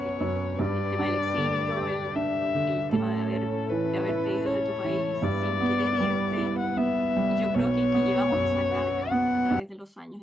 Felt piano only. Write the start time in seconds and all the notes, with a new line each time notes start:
Already playing: B1 F#2 C#4 F#4
0.21 F#2
0.59 G2
0.99 D4
1.37 D3
1.76 G4
2.15 D4
2.55 D3
2.92 A2
3.33 C#4
3.71 E3
4.08 E4
4.45 C#4
4.84 E3
5.22 G2
5.61 B3
6.00 G3
6.37 E4
6.77 B3
7.17 G3
7.55 B1
7.94 B3
8.32 F#2
8.71 F#4
9.11 B3
9.51 F#2